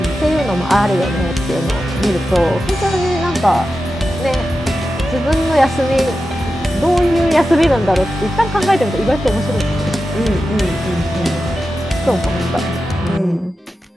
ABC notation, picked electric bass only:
X:1
M:4/4
L:1/8
Q:1/4=91
K:Em
V:1 name="Picked electric bass" clef=bass
C,, C,, C, C,, C, C,, C,, A,, | E,,, E,,, E,, E,,, E,, E,,, E,,, D,, | E,,, E,,, E,, E,,, E,, E,,, E,,, A,,, | G,,, G,,, G,, G,,, G,, G,,, G,,, ^D,, |
E,,, E,,, E,, E,,, E,, E,,, E,,, D,, |]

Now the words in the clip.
ていうのもあるよねっていうのを見ると本当になんかね自分の休みどういう休みなんだろうって一旦考えてみると意外と面白いのかもしれない。と思った。うん。